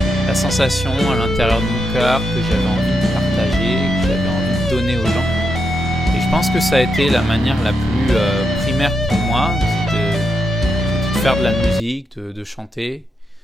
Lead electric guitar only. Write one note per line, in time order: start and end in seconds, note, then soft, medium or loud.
0.00 0.52 D5 medium
0.49 0.97 B4 medium
0.99 1.47 A4 medium
1.51 1.98 B4 medium
2.01 2.73 B4 medium
2.78 3.53 D5 loud
3.53 4.01 E5 medium
4.04 4.72 D5 loud
4.72 5.02 C5 loud
5.05 5.58 E5 medium
5.55 7.04 F#5 loud
8.10 9.07 D5 loud
9.11 9.83 F#5 loud
9.88 10.14 E5 medium
10.14 11.16 D5 loud
11.17 11.80 C#5 loud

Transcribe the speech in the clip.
sensation à l'intérieur de mon cœur que j'avais envie de partager, que j'avais envie de donner aux gens. Et je pense que ça a été la manière la plus euh, primaire pour moi, c'était de faire de la musique, de, chanter.